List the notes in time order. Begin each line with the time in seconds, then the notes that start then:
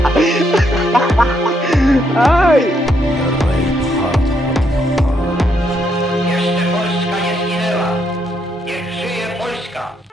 Already playing: F3 F4 G#4 C5 D5
0.26 closed hi-hat
0.36 closed hi-hat
0.57 kick
0.68 closed hi-hat
0.78 closed hi-hat
1.10 kick, closed hi-hat
1.20 closed hi-hat
1.52 closed hi-hat
1.62 C3 C4 D4 E4, closed hi-hat
1.73 kick
1.94 closed hi-hat
2.04 closed hi-hat
2.25 kick
2.36 closed hi-hat
2.41 closed hi-hat
2.46 closed hi-hat
2.51 closed hi-hat
2.78 closed hi-hat
2.81 closed hi-hat
2.85 kick, closed hi-hat
2.92 closed hi-hat
2.95 closed hi-hat
3.20 closed hi-hat
3.27 closed hi-hat
3.30 closed hi-hat
3.34 closed hi-hat
3.41 kick
3.62 closed hi-hat
3.69 closed hi-hat
3.72 closed hi-hat
3.76 closed hi-hat
4.04 closed hi-hat
4.14 kick
4.45 closed hi-hat
4.56 kick
4.87 closed hi-hat
4.98 F3 F4 G#4 C5, kick
5.40 kick